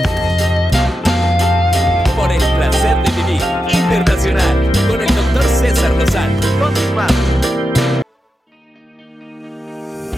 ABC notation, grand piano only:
X:1
M:12/8
L:1/8
Q:3/8=60
K:Cmix
V:1 name="Grand piano"
[GA_e] [GAe] [GAe] [GAe] [GAf] [GAe] [GAf] [GAe] [GAe] [GAe] [GAe] [GAe] | [EBd] [EBd] [EBd] [EBe] [EBd] [EBd] [EBe] [EBc] [EBd] [EBd] [EBd] [EBd] |]